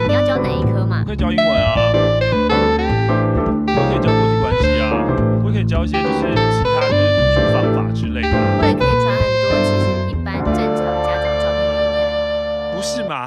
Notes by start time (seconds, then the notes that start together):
0.05 G1
0.09 D5
0.35 D3 G3 C4 F#4 B4
0.43 C2
0.53 D#2
0.62 A1
1.07 C#2
1.19 D2
1.38 E5
1.57 G2
1.66 A2
1.75 A1 D5
1.94 E3 A3 D4 G4 C5 D5
2.21 C5
2.32 D2 B4
2.50 D3 G3 C4 F#4 A4 B4
2.79 G4
2.89 A1
3.08 E3 A3 D4 G4 C5
3.35 D#2 E3 A3 D4 G4 A4
3.46 D2
3.68 G4
3.75 C2 F3 A#3 D#4 G#4 C#5
3.93 E3 A3 D4 G4 C5
4.03 A1
4.08 A4
4.42 E2
4.51 A2 B4
4.60 D2 C5
4.91 F3 A#3 D#4 G#4 C#5
5.06 C2 E3 A3 D4 G4 C5
5.17 A1
5.75 D2
5.94 G4
6.04 D#3 G#3 C#4 F#4 B4
6.22 E3 A3 D4 G4 C5
6.32 A1
6.37 A4
6.61 A2
6.65 B4
6.81 C5
6.89 G1 D5
7.17 C2
7.36 E3 A3 D4 G4 C5
7.46 A1
7.63 E3 A3 D4 G4 A4
8.03 D2
8.23 G4
8.31 A2 E3 A3 D4 G4 C5
8.41 G2
8.51 D2
8.61 G2 A4
8.71 D2
8.80 C2 B4
8.90 A#2
9.10 C5
9.20 A2
9.50 G2 B2 F#3 E4 A4 D5
9.81 F#2
10.13 E2
10.34 D2
10.40 D3
10.45 D2 A3 D5
10.52 F4
10.59 A4
10.80 C5
10.87 F5
10.95 A5
11.05 D6
11.14 G6
11.25 C7